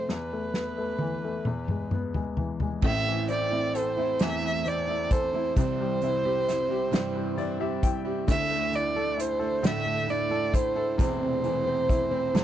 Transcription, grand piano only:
Already playing: C3 F3 A3 C4
0.09 E2
0.33 A3
0.55 B3
0.78 A3
1.01 E3
1.24 A3
1.47 E2
1.71 G#3
1.94 B3
2.15 G#3
2.38 E3
2.62 G#3
2.84 A1 A2
3.08 E3
3.29 C4
3.53 E4
3.76 A4
3.99 E4
4.22 E2 E3
4.44 E3
4.66 C4
4.89 E4
5.12 A4
5.34 E4
5.57 C2 C3
5.81 G3
6.03 E4
6.25 G4
6.48 E4
6.71 G4
6.93 G2 G3
7.16 G3
7.38 E4 D5
7.60 G4 E5
7.83 E4 G5
8.05 G4
8.28 D2 D3
8.51 A3
8.74 E4
8.96 A4
9.18 E4
9.39 A4
9.63 A2 A3
9.86 A3
10.08 E4
10.31 A4
10.54 E4
10.76 A4
10.98 E1 E2
11.20 C3
11.44 E3
11.66 C4
11.90 E4
12.11 C4
12.34 E1 E2

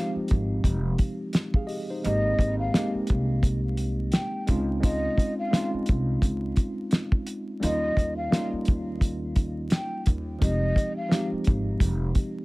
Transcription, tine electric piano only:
Already playing: F3 G#3 C4 D#4 G4
1.55 G#4 F5
1.67 G4 D#5
1.90 D#4 C5
2.04 G#3 A#3 C4 D#4
2.08 G4
2.75 G#3 A#3 C4 D#4 G4
4.47 G#3 C4 C#4 D#4 F4
4.80 G#3 C4 C#4 D#4 F4
5.51 G#3 C4 C#4 D#4 F4
7.60 G3 A#3 C#4 D#4 F4
8.31 G3 A#3 C#4 D#4 F4
10.39 F3 G#3 C4 D#4 G4
11.09 F3 G#3 C4 D#4 G4

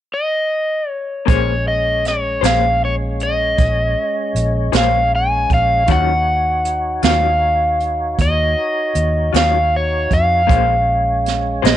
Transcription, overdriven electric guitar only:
0.14 D#5
0.90 C#5
1.30 C#5
1.68 D#5
2.08 C#5
2.46 F5
2.85 C#5
3.23 D#5
4.77 F5
5.15 G#5
5.54 F5
5.92 F#5
7.05 F5
8.21 D#5
9.37 F5
9.76 C#5
10.13 F5
11.66 D#5

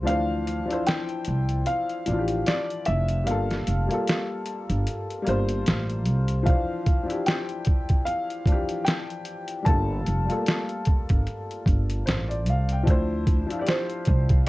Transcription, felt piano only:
0.06 F5
0.87 G5
1.67 F5
2.47 D5
2.86 E5
3.27 F5
6.46 F5
7.26 G5
8.05 F5
8.85 G5
9.65 A5
13.61 D5
13.68 C5

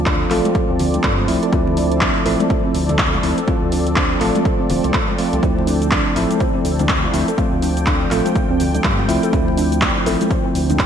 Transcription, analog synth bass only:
Already playing: D2
0.31 A1
0.70 D2
1.04 G2
1.28 C2
1.53 D2
2.26 A1
2.75 D2
3.23 D2
3.62 D2
4.21 A1
4.70 D1
4.84 C2
5.33 C2
5.43 D2
6.16 A1
6.65 D2
7.14 D2
7.52 D2
8.11 A1
8.50 D2
8.84 G2
9.09 C2
9.33 D2
10.06 A1
10.55 D2

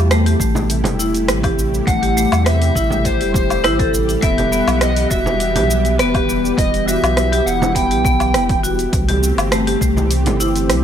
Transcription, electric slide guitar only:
1.87 F#5
2.46 E5
3.06 C5
3.35 C5
4.23 E5
4.82 D#5
5.11 E5
6.00 B4
6.58 D#5
6.88 E5
7.46 F#5
7.75 G5

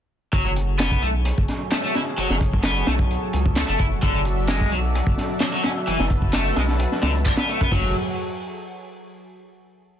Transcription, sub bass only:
0.33 F#1
1.02 B1
1.38 F#1
2.18 F#1
2.30 F#1
2.87 B1
3.34 C#2
3.69 F#1
3.80 F#1
4.03 F#1
4.72 B1
5.07 F#1
5.88 F#1
6.00 F#1
6.57 B1
7.03 C#2
7.61 F#2
7.72 F#1

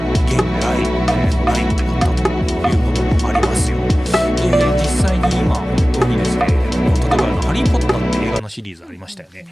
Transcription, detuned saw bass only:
Already playing: B1
1.55 B1
2.02 B1
2.49 E2
2.72 B1
3.44 B1
5.31 B1
7.19 B1

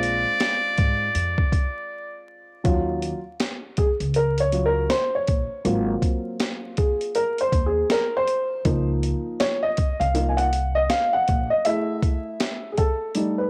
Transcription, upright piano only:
Already playing: G#3 C4 D4 F4
2.64 F#3 C#4 F4
3.78 G#4
4.16 A#4
4.40 C#5
4.52 F#3 C#4 F4
4.66 A#4
4.90 C5
5.15 C#5
5.65 F#3 A#3 C4 F4
6.78 G#4
7.15 A#4
7.41 C5
7.66 G#4
7.91 A#4
8.17 C5
8.65 F3 A#3 D#4
9.40 C#5
9.63 D#5
10.00 F5
10.14 F3 A#3 D#4
10.29 G#5
10.37 F#5
10.75 D#5
10.89 F5
11.13 F#5
11.50 D#5
11.65 A3 E4 G#4 E5
12.72 G#4
12.78 A4
13.15 G3 A3 D#4
13.38 B4

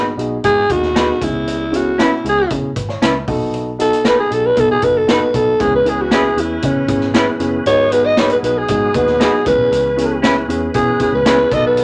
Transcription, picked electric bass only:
Already playing: G#1
0.17 B1
0.44 G#2
0.70 D#2
1.21 C#2
2.24 C#2
2.51 C#3
2.76 G#1
3.02 C#2
3.28 B1
4.31 B1
4.57 B2
4.82 F#1
5.34 B1
5.60 C#2
6.37 E2
6.63 C#3
6.88 G#1
7.40 F#1
7.66 G#1
8.43 B1
8.69 G#2
8.94 D#2
9.46 C#2
9.59 B1
9.71 C#2
10.48 E2
10.75 B2
11.12 C#2
11.51 B1

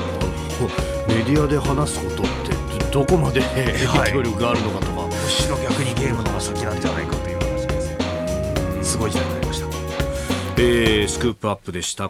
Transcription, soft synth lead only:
Already playing: C5
0.23 A#4
0.51 C#5
1.38 C5
1.67 A#4
2.52 C#5
3.39 D#5
3.97 C5
4.55 A#4
4.84 G#4
5.12 C5
5.99 A#4
6.27 G#4
7.13 C5
8.00 D#5
8.57 C#5
9.15 C5
9.44 A#4
9.73 C#5
10.59 C5
10.88 A#4

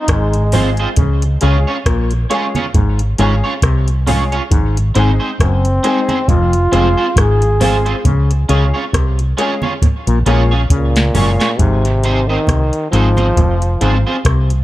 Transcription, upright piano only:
0.53 G#3 C4 F4 G#4
1.41 G#3 C#4 F4 G#4
2.30 G#3 C#4 F4 G#4
3.18 G#3 C#4 F4 G#4
4.07 G#3 C#4 F4 G#4
4.95 G#3 C4 D#4 G#4
5.84 G#3 C4 D#4 G#4
6.72 G#3 C4 F4 G#4
7.60 G#3 C4 F4 G#4
8.49 G#3 C#4 F4 G#4
9.38 G#3 C#4 F4 G#4
10.26 G#3 C#4 F4 G#4
11.14 G#3 C#4 F4 G#4

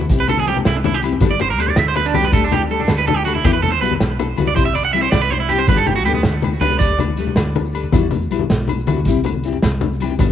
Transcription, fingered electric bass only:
Already playing: D2
0.09 C2
0.66 C2
1.21 G1
1.57 D2
1.77 D2
2.14 C2
2.32 D2
2.89 D2
3.45 E2
3.82 B1
4.00 B1
4.38 C#2
4.57 C2
5.12 C2
5.68 G1
6.05 D2
6.23 D2
6.60 C#2
6.80 D2
7.35 D2
7.93 E2
8.32 B1
8.51 B1
8.88 D2
9.06 C2
9.63 C2
10.19 G1

